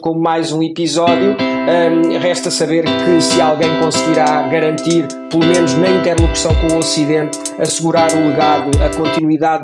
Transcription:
1.07 1.32 C4 medium
1.07 1.32 E4 medium
1.07 1.32 G4 medium
1.07 1.32 B4 medium
1.07 closed hi-hat medium
1.27 closed hi-hat soft
1.39 2.82 C4 medium
1.39 2.82 E4 medium
1.39 2.82 G4 medium
1.39 2.82 C5 medium
1.71 closed hi-hat medium
2.23 closed hi-hat medium
2.35 closed hi-hat medium
2.55 closed hi-hat soft
2.86 3.28 C4 medium
2.86 3.28 E4 medium
2.86 3.28 G4 medium
2.86 3.28 B4 loud
2.99 closed hi-hat medium
3.30 3.48 C4 medium
3.30 3.48 E4 medium
3.30 3.48 G4 medium
3.30 3.48 B4 medium
3.62 3.88 C4 medium
3.62 3.88 E4 medium
3.62 3.88 G4 medium
3.62 3.88 B4 medium
3.62 closed hi-hat medium
3.82 closed hi-hat soft
3.94 5.37 C4 medium
3.94 5.37 E4 medium
3.94 5.37 G4 medium
3.94 5.37 C5 medium
4.14 closed hi-hat medium
4.27 closed hi-hat medium
4.78 closed hi-hat medium
4.90 closed hi-hat medium
5.10 closed hi-hat soft
5.41 5.83 C4 medium
5.41 5.83 E4 medium
5.41 5.83 G4 medium
5.41 5.83 B4 medium
5.54 closed hi-hat medium
5.86 6.04 C4 medium
5.86 6.04 E4 medium
5.86 6.04 G4 medium
5.86 6.04 B4 medium
6.18 6.43 D4 medium
6.18 6.43 E4 medium
6.18 6.43 G4 medium
6.18 6.43 B4 medium
6.18 kick loud
6.18 closed hi-hat medium
6.38 closed hi-hat soft
6.50 7.92 D4 medium
6.50 7.92 E4 medium
6.50 7.92 G4 medium
6.50 7.92 C5 medium
6.50 kick loud
6.69 closed hi-hat medium
6.82 closed hi-hat medium
7.33 closed hi-hat medium
7.45 closed hi-hat medium
7.65 closed hi-hat soft
7.96 8.38 D4 medium
7.96 8.38 E4 medium
7.96 8.38 G4 medium
7.96 8.38 B4 medium
8.09 closed hi-hat medium
8.41 8.59 D4 medium
8.41 8.59 E4 medium
8.41 8.59 G4 medium
8.41 8.59 B4 medium
8.73 8.98 D4 medium
8.73 8.98 E4 medium
8.73 8.98 G4 medium
8.73 8.98 B4 medium
8.73 kick loud
8.73 closed hi-hat medium
8.93 closed hi-hat soft
9.05 9.19 D4 medium
9.05 9.19 E4 medium
9.05 9.19 G4 medium
9.05 9.19 C5 medium

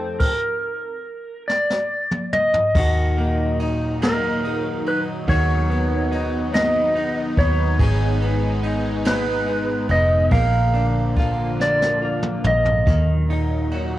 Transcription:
0.00 0.17 F1 medium
0.00 0.20 F2 medium
0.00 0.18 F3 medium
0.00 0.29 A3 medium
0.00 0.18 C4 medium
0.00 0.29 C4 soft
0.00 0.18 D#4 medium
0.00 0.18 G4 medium
0.00 0.18 A4 medium
0.00 0.29 A4 medium
0.00 0.19 C5 medium
0.20 1.86 A#4 medium
0.20 kick medium
0.20 crash medium
1.48 2.33 D5 medium
1.48 snare soft
1.70 snare medium
2.11 mid tom medium
2.33 3.56 D#5 medium
2.33 mid tom medium
2.54 floor tom medium
2.75 4.86 D#2 medium
2.75 5.26 A#2 medium
2.75 5.28 D#3 medium
2.75 7.75 F#3 medium
2.75 5.26 D#4 medium
2.75 5.28 F#4 medium
2.75 kick loud
2.75 crash medium
3.17 4.01 A#3 medium
3.17 ride soft
3.60 4.44 D#4 medium
3.60 ride soft
4.02 4.86 A#3 medium
4.02 4.83 A#4 medium
4.02 snare medium
4.02 ride medium
4.44 6.11 D#4 medium
4.44 ride soft
4.86 5.26 A#1 medium
4.86 4.99 B4 medium
4.86 ride soft
5.28 7.33 D#2 loud
5.28 8.78 D#3 medium
5.28 10.28 B3 medium
5.28 10.27 D#4 medium
5.28 7.79 F#4 medium
5.28 6.54 C#5 medium
5.28 kick loud
5.28 ride medium
5.70 6.53 B3 medium
5.70 ride soft
6.12 6.95 D#4 medium
6.12 ride soft
6.54 7.37 B3 medium
6.54 7.40 D#5 medium
6.54 snare loud
6.54 ride medium
6.95 8.63 D#4 medium
6.95 ride soft
7.37 7.77 D#2 medium
7.37 8.21 B3 medium
7.37 9.01 C#5 medium
7.37 kick medium
7.37 ride soft
7.79 9.85 G#1 loud
7.79 10.32 G#2 medium
7.79 10.29 G#3 medium
7.79 10.31 G#4 medium
7.79 kick loud
7.79 ride medium
8.21 9.04 B3 medium
8.21 ride soft
8.63 9.46 D#4 medium
8.63 ride soft
9.05 9.88 B3 medium
9.05 9.86 B4 medium
9.05 snare loud
9.05 ride medium
9.47 10.40 D#4 medium
9.47 ride soft
9.89 10.29 F1 medium
9.89 10.40 B3 medium
9.89 10.32 D#5 medium
9.89 ride soft
10.31 12.40 A#1 medium
10.31 12.87 A#2 medium
10.31 12.84 D3 medium
10.31 12.85 F3 medium
10.31 12.85 A#3 medium
10.31 13.82 A#4 medium
10.31 11.63 F5 loud
10.31 kick loud
10.31 ride medium
10.74 11.59 D4 medium
10.74 ride soft
11.16 12.01 F4 medium
11.16 kick medium
11.16 ride soft
11.60 12.45 D4 medium
11.60 12.47 D5 medium
11.60 snare soft
11.82 snare medium
12.02 12.96 F4 medium
12.23 mid tom medium
12.44 12.84 A#1 medium
12.44 13.69 D#5 medium
12.44 mid tom loud
12.65 floor tom medium
12.87 13.98 D#2 medium
12.87 13.98 A#2 medium
12.87 13.98 D#3 medium
12.87 13.98 F#3 medium
12.87 13.98 D#4 medium
12.87 kick loud
12.87 splash medium
13.30 13.98 D#4 medium
13.30 ride soft
13.71 13.98 F#4 soft
13.71 ride soft

